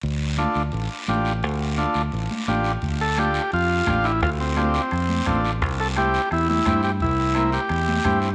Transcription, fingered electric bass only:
X:1
M:4/4
L:1/8
Q:1/4=172
K:Dm
V:1 name="Fingered electric bass" clef=bass
D,,3 D,, A,,, z A,,,2 | D,,3 D,, A,,, z A,,,2 | D,,4 F,,2 A,,,2 | D,,4 F,,2 A,,,2 |
C,,4 E,,2 G,,2 | C,,4 E,,2 G,,2 |]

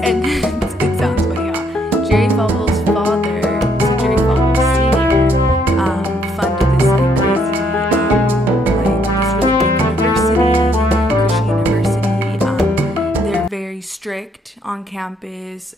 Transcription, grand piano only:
X:1
M:4/4
L:1/8
Q:1/4=160
K:Am
V:1 name="Grand piano"
[^F,^F^f]2 [^D^d^d']2 [F,Ff] [B,Bb]2 [Eee']- | [Eee'] [^G^g^g'] [Eee'] [^G,Gg]2 [B,Bb]2 [G,Gg] | [^G,^G^g]2 [Eee']2 [G,Gg] [B,Bb]2 [Eee']- | [Eee'] [Ggg'] [Eee'] [G,Gg]2 [Ccc']2 [G,Gg] |
[G,Gg]2 [Fff']2 [G,Gg] [Ccc']2 [Eee']- | [Eee'] [^G^g^g'] [Eee'] [^G,Gg]2 [B,Bb]2 [=G,=G=g] | [G,Gg]2 [Ccc'] [G,Gg]2 [Eee']2 [F,Ff]- | [F,Ff] [A,Aa]2 [Ddd'] [A,Aa] [Ddd']2 [G,Gg] |
[G,Gg]2 [Ccc'] [G,Gg]2 [Eee']2 [F,Ff] |]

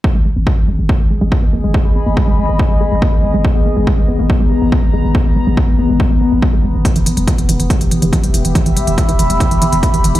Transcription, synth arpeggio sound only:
X:1
M:4/4
L:1/16
Q:1/4=141
K:G#m
V:1 name="Synth arpeggio sound" clef=bass
G, G, G, B, A, G, G, G, B, A, G, G, G, B, A, G, | G, G, B, A, G, G, G, B, A, G, G, G, B, A, G, G, | G, B, A, G, G, G, B, A, G, G, G, B, A, G, G, G, | B, A, G, G, G, B, A, G, G, G, B, A, G, G, G, B, |
E, E, E, =G, E, E, E, E, G, E, E, E, E, G, E, E, | E, E, =G, E, E, E, E, G, E, E, E, E, G, E, E, E, |]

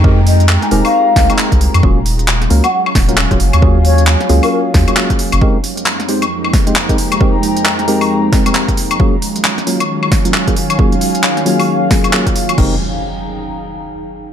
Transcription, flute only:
X:1
M:4/4
L:1/16
Q:"Swing 16ths" 1/4=134
K:Fphr
V:1 name="Flute"
z2 e2 z a a f4 z4 z | z6 z g g z6 z | z2 d2 z3 B B z6 z | z16 |
z16 | z16 | z16 | z16 |]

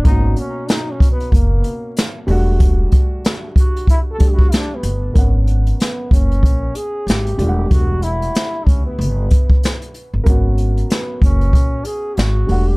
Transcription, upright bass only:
X:1
M:4/4
L:1/16
Q:"Swing 16ths" 1/4=94
K:Elyd
V:1 name="Upright bass" clef=bass
G,,,2 z6 F,,,2 z4 E,,,2- | E,,,2 z12 =G,,,2 | G,,,4 z2 F,,,2 A,,,2 z2 G,,,2 E,,,2 | E,,,4 z2 =D,,2 =G,,,2 z4 z G,,, |
G,,,4 z2 F,,,2 A,,,2 z2 G,,,2 E,,,2 |]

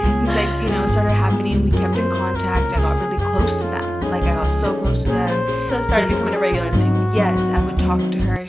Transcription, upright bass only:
X:1
M:4/4
L:1/16
Q:1/4=143
K:Bbm
V:1 name="Upright bass" clef=bass
D,,8 A,,, z A,,,2 z2 D,,2 | G,,8 D,, z D,,2 z2 G,,2 | F,,8 ^C,, z C,,2 z2 _C,,2 | B,,,8 F,, z F,,2 z2 B,,,2 |
A,,,8 E,, z E,,2 z2 A,,,2 |]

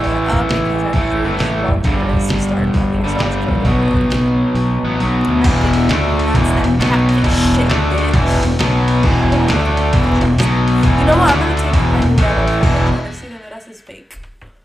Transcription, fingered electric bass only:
X:1
M:4/4
L:1/8
Q:"Swing" 1/4=134
K:Em
V:1 name="Fingered electric bass" clef=bass
A,,, A,,, A,,,2 A,,, G,,, A,,, F,,, | G,,,2 G,,, E,,, G,,, G,,, G,,, A,,, | B,,, B,,, B,,,2 B,,, A,,, B,,, D,, | E,,,2 D,,2 E,,, E,,, B,,,2 |
E,,,2 D,,2 E,,, E,,, B,,,2 | E,,,2 D,,2 E,,, E,,, B,,,2 | E,,,2 D,,2 E,,, E,,, A,,,2 | E,,, z6 z |]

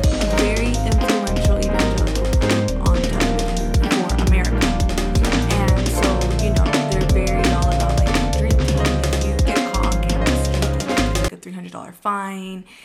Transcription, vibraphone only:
X:1
M:4/4
L:1/16
Q:1/4=170
K:Ab
V:1 name="Vibraphone"
e6 z2 f6 e2- | e4 B4 c6 =d2 | c2 B12 z2 | z12 z2 c2 |
=d8 _f6 d c | =d2 f6 d6 c2- | c16- | c12 z2 d2 |]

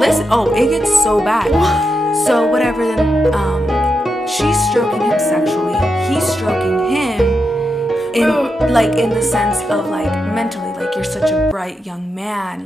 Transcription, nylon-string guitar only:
X:1
M:4/4
L:1/8
Q:1/4=84
K:G#m
V:1 name="Nylon-string guitar"
G,2 [DGA]2 D,2 [GAd]2 | C,2 [B,CE]2 G,2 [E,B,C]2 | F,2 [CFA]2 C,2 [CFA]2 | B,2 [Bcd]2 F,2 [Bcd]2 |]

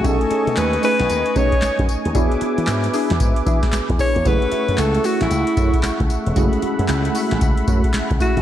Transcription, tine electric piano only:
X:1
M:4/4
L:1/8
Q:"Swing 16ths" 1/4=114
K:F#m
V:1 name="Tine electric piano"
[A,C^D=G^g]8 | [B,DFG]8 | [A,CEG]8 | [G,A,CEG]8 |]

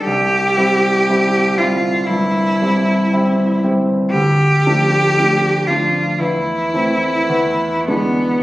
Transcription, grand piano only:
X:1
M:4/4
L:1/8
Q:1/4=58
K:C
V:1 name="Grand piano"
C,, [G,CE] [G,CE] [G,CE] G,, [G,CE] [G,CE] [G,CE] | D,, [F,A,D] [F,A,D] [F,A,D] E,, [E,A,C] E,, [E,^G,D] |]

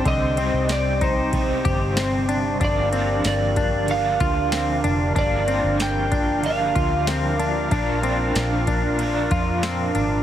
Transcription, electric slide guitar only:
X:1
M:4/4
L:1/8
Q:1/4=94
K:Gphr
V:1 name="Electric slide guitar"
e2 d c4 z | d2 d2 f3 z | d2 g2 f2 z2 | z8 |]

